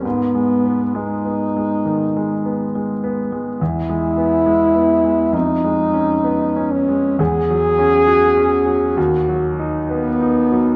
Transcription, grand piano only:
\new Staff \with { instrumentName = "Grand piano" } { \clef bass \time 4/4 \key gis \dorian \tempo 4 = 66 \tuplet 3/2 { gis,8 gis8 b8 gis8 b8 gis8 dis8 gis8 b8 gis8 b8 gis8 } | \key b \major \tuplet 3/2 { e,8 gis8 b8 gis8 b8 gis8 eis,8 gis8 cis'8 b8 cis'8 gis8 } | \tuplet 3/2 { e,8 fis8 cis'8 fis'8 cis'8 fis8 dis,8 fis8 dis'8 b8 dis'8 fis8 } | }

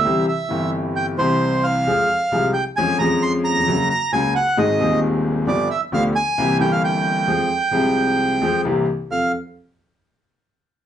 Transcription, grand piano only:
\new Staff \with { instrumentName = "Grand piano" } { \clef bass \time 4/4 \key f \minor \tempo 4 = 133 << { <c, c e g c' g'>8 r8 <g,, g, e g c' g'>4. <c, c e g c' g'>4. | <f, f aes c' aes'>8 r8 <c, c f aes c' aes'>8 r8 <f, f aes des' aes'>8 <f, f aes des' aes'>4. | <ges, des ges bes ges'>8 r8 <des, des ges bes ges'>8 r8 <aes,, aes, ees aes c' aes'>8 <ees,, ees, ees aes c' aes'>4. | <g,, g, f b d' g'>8 r8 <d, d f b d' g'>8 r8 <c, c e bes c' g'>8 <g,, g, e bes c' g'>4. |
<f, f aes c' aes'>8 r8 <c, c f aes c' aes'>4. <f, f aes c' aes'>8 <c, c e bes c' g'>8 r8 | <f, c' f' a'>8 r2. r8 | } \\ { r1 | r2. r8 r32 ees,32 e,32 f,32 | r1 | r1 |
r1 | r1 | } >> }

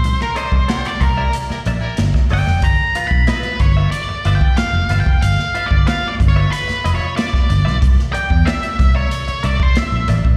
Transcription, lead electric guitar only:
\new Staff \with { instrumentName = "Lead electric guitar" } { \time 4/4 \key c \major \tempo 4 = 93 c''16 bes'16 c''8. d''16 bes'8 r4. g''8 | \tuplet 3/2 { bes''4 b''8 } b'8 cis''8 \tuplet 3/2 { d''4 g''8 f''4 g''8 } | \tuplet 3/2 { f''4 d''8 f''8 d''8 cis''8 b'4 cis''8 } d''4 | r8 g''8 e''8. cis''8. d''16 c''16 e''8 r8 | }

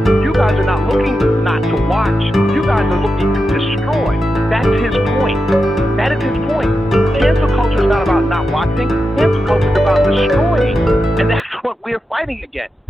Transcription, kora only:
<<
  \new Staff \with { instrumentName = "Kora" } { \time 4/4 \key g \lydian \tempo 4 = 105 d''8 d''8 b'16 e''8 g'8 r16 fis''8. e''8. | d''16 cis''16 d''8 b'16 e''8 g'8 r16 fis''8. e''8. | d''16 cis''16 d''8 b'16 e''8 g'8 r16 fis''8. e''8. | d''16 cis''16 d''8 b'16 e''8 g'8 r16 fis''8. e''8. |
d''16 cis''16 d''8 b'16 e''8 g'8 r16 fis''8. e''8. | }
  \new Staff \with { instrumentName = "Kora" } { \clef bass \time 4/4 \key g \lydian g,8 r16 d8 r16 g,8 a,8 r16 e8 r16 a,8 | g,8 r16 d8 r16 g,8 a,8 r16 e8 r16 a,8 | g,8 r16 d8 r16 g,8 a,8 r16 e8 r16 a,8 | g,8 r16 d8 r16 g,8 a,8 r16 e8 r16 a,8 |
g,8 r16 d8 r16 g,8 a,8 r16 e8 r16 a,8 | }
>>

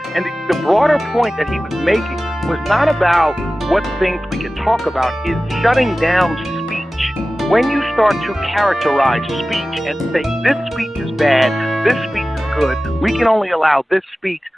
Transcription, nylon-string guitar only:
\new Staff \with { instrumentName = "Nylon-string guitar" } { \time 4/4 \key c \mixolydian \tempo 4 = 127 <c e g c' e'>4 <e g c' e'>4 r4 <e g c' e'>8 <e g c' e'>8 | <d a d' f'>4 <d a d' f'>4 r4 <d a d' f'>8 <a d' f'>8 | <d g bes d' g'>4 <g bes d' g'>4 r4 <g bes d' g'>8 <g bes d' g'>8 | <e a cis' e'>4 <e a cis' e'>4 r4 <e a cis' e'>8 <a cis' e'>8 |
<f bes d' f'>4 <f bes d' f'>4 r4 <f bes d' f'>8 <bes d' f'>8 | <e g e'>4 <e g e'>4 r4 <e g e'>8 <g e'>8 | <e a cis' e'>4 <e a cis' e'>4 r4 <e a cis' e'>8 <a cis' e'>8 | }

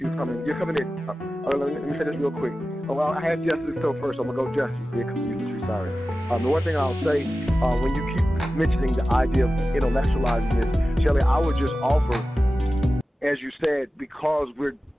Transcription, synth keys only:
\new Staff \with { instrumentName = "Synth keys" } { \clef bass \time 4/4 \key e \dorian \tempo 4 = 129 e8 e8 e8 e8 e8 e8 e''8 e'8 | e8 e8 e8 e8 e8 e8 e''8 e'8 | b,8 b,8 b,8 b,8 b,8 b,8 d'8 b8 | fis,8 fis,8 fis,8 fis,8 fis,8 fis,8 cis'8 a8 |
e8 e8 e8 e8 e8 e8 e''8 e'8 | e8 e8 e8 e8 e8 e8 e''8 e'8 | b,8 b,8 b,8 b,8 b,8 b,8 d'8 b8 | }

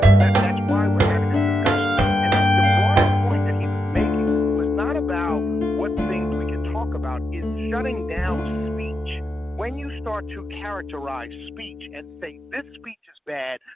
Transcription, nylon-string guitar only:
\new Staff \with { instrumentName = "Nylon-string guitar" } { \time 6/8 \key d \minor \tempo 4. = 58 << { g8 bes8 d'4 d'4 | r8 bes8 d'4 d'4 | <a d' f'>8 d'4. a8 f'8 | <a d' f'>8 d'4. a8 f'8 |
<d a d' f'>2.~ | <d a d' f'>2. | } \\ { g,4. d4 d8 | g,4. d4 d8 | d,2. | d,2. |
d,2.~ | d,2. | } >> }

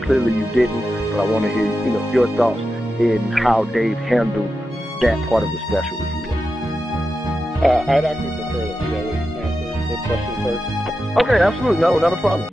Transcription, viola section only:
\new Staff \with { instrumentName = "Viola section" } { \time 4/4 \key ees \dorian \tempo 4 = 96 << { aes'1 | f'2.~ f'8 r8 | ges'8 ees'8 bes8 ees'8 ges'8 ees'8 bes8 ees'8 | ges'8 ees'8 bes8 ees'8 ges'8 ees'8 bes8 ees'8 |
c''8 aes'8 ees'8 aes'8 c''8 aes'8 ees'8 aes'8 | } \\ { ees'1 | f'2 ees'4. r8 | ees'8 bes8 ges8 bes8 ees'8 bes8 ges8 bes8 | ees'8 bes8 ges8 bes8 ees'8 bes8 ges8 bes8 |
ees'8 c'8 aes8 c'8 ees'8 c'8 aes8 c'8 | } >> }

